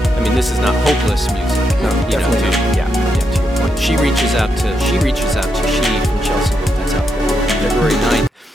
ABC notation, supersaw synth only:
X:1
M:4/4
L:1/16
Q:"Swing 16ths" 1/4=145
K:A#phr
V:1 name="Supersaw synth"
[B,FAdf]3 [B,FAda]2 [B,FAdf] [B,FAda]2 [B,FAdg] [B,FAdg]2 [B,FAdg]2 [B,FAdf] [B,FAda]2 | [A,EGce]3 [A,EGca]2 [A,EGce] [A,EGca]2 [A,EGcg] [A,EGcg]2 [A,EGcg]2 [A,EGce] [A,EGca]2 | [A,EGce]3 [A,EGca]2 [A,EGce] [A,EGca]2 [A,EGcg] [A,EGcg]2 [A,EGcg]2 [A,EGce] [A,EGca]2 | [=DF=Acf]3 [DFAcb]2 [DFAcf] [DFAcb]2 [DFAc=a] [DFAca]2 [DFAca]2 [DFAcf] [Fb]2 |
[=DF=Acf]3 [DFAcb]2 [DFAcf] [DFAcb]2 [DFAc=a] [DFAca] [DFAc=e] [DFAca] [DFAca] [DFAcf] [DFAca]2 |]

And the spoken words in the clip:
I mean, this is not hopeless music. No, you definitely to- not. Yeah, yeah, to your point, she reaches out to she reaches out to she from Chelsea Wolfe. That's out February February 9th.